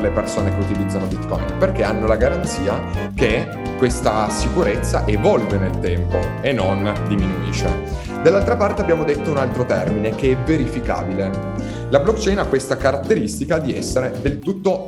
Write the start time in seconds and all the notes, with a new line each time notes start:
Already playing: A#3 C#4 E4 G4 A#4 E5
0.01 E1
0.14 snare
0.24 muted upright bass stroke, snare
0.38 F#1, kick, hi-hat pedal, ride
0.61 snare, ride
0.75 G1, kick, ride
0.87 snare
0.99 snare
1.11 A1 C4 D#4 F#4 A4 D#5, kick, hi-hat pedal, ride
1.34 F3 G#3 C4 D4 F4 G#4 A#4 D5, kick, ride
1.48 A#1, kick, ride
1.73 G#3 D4 F4 G4 C5 D5 G5
1.84 C2, kick, hi-hat pedal, ride
2.07 kick, ride
2.21 D2 G#3 D4 F4 G#4 C5 F5, kick, ride
2.44 D3 F3 A#3 G#4 D5 F5 A#5, snare, ride
2.57 F2 G#3 C4 D4 A#4, hi-hat pedal
2.93 G2 D3 F3 G#3 F4 B4 D5 G#5, kick, ride
3.17 D3 F3 G#3 F4 B4 D5 G#5, kick
3.30 G#2, kick, hi-hat pedal, ride
3.45 F5
3.53 B3 D4 F4 G4 B4 D5 G5, ride
3.66 F2, kick, snare, ride
3.89 B3 D4 F4 G#4 B4 F5, muted upright bass stroke, kick
4.02 C#2 B3 D4 F4 G#4 B4 F5, hi-hat pedal, mid tom
4.15 snare
4.25 G3 A#3 C4 D#4 A#4 D#5, snare
4.30 G4
4.39 C2, kick, crash
4.62 A#2 D#3 G#3 D#4 A#4 C5 G#5, snare, ride
4.75 A#1, hi-hat pedal
4.98 G3 C4 D#4 A#4
5.12 G#1 A#3 D#4 G4 A#4 C5 G5, kick, ride
5.36 D#3 G3 C4 A#4 D#5 G5 C6, muted upright bass stroke, snare
5.49 G1 D4 F4 G4 A#4 F5, kick, hi-hat pedal, ride
5.72 G3 D#4 F4 A4, ride
5.86 F1, kick, ride
6.09 C3 D#3 A3 G4 C5 D#5 A5, snare
6.22 A1, kick, hi-hat pedal, ride
6.45 muted upright bass stroke, ride
6.59 G1 C4 D#4 G4 A4 C5 G5, kick, ride
6.83 D#3 A3 C4 A4 D#5 G5 C6
6.94 A1 G3 A3 C4 D#4 F4 G4 A4 D#5, kick, hi-hat pedal, ride
7.18 F3 G#3 C4 D4 F4 G#4 D5, kick, crash
7.31 A#1
7.55 G#3 D4 F4 G4 C5 D5 G5, snare, ride
7.68 D2, kick, snare, hi-hat pedal, ride
7.91 G3 D#4 F4 B4, kick
8.05 G2 B3 D4 F4 G4 B4 F5, kick, ride
8.41 F2, kick, hi-hat pedal, ride
8.64 F3 G3 B3 C4 D#4 A#4, ride
8.68 B3 F4 G4 D#5
8.77 D#2 A#3 D#4 G4, kick, ride
8.81 D#4 A#4 C5 G5
9.01 muted upright bass stroke
9.14 G2 A#3 D#4 G4 A#4 C5 G5, kick, hi-hat pedal, ride
9.37 C3 D#3 A3, snare, ride
9.41 G4 C5 D#5 A5
9.50 F2, mid tom
9.75 mid tom
9.87 C2 G3 C4 D#4 A4, hi-hat pedal, high tom
10.11 G3 G#3 C4 D4 D#4 A#4, muted upright bass stroke, snare
10.24 A#1 C4 F4 G#4 D5, kick, crash
10.47 G#3 D4 F4 A#4, kick, crash
10.60 G#1, hi-hat pedal
10.84 G#3 D4 F4 C5, kick, ride
10.97 G1, kick, ride
11.22 C4 F4 G#4 D5
11.33 G#1, kick, hi-hat pedal, ride
11.57 G#3 A#3 C4 D4 F4 C5
11.70 A#1 G#3 D4 F4 A#4, kick, ride
11.95 F3 C4 D4 G#4
12.06 C2, kick, hi-hat pedal, ride
12.30 F3 C4 D4 G4, kick, ride
12.43 D2, kick, ride
12.80 F2, kick, hi-hat pedal, ride
13.03 G3 A#3 C#4 D#4 F4, snare, ride
13.16 D#2, kick, ride
13.53 F2, kick, hi-hat pedal, ride
13.76 G3 A#3 C#4 D#4 F4, snare
13.90 G2, kick, ride
14.03 snare
14.15 snare
14.27 G#2, kick, hi-hat pedal, ride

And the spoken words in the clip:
le persone che utilizzano Bitcoin, perché hanno la garanzia che questa sicurezza evolve nel tempo e non diminuisce. Dall'altra parte abbiamo detto un altro termine che è verificabile. La blockchain ha questa caratteristica di essere del tutto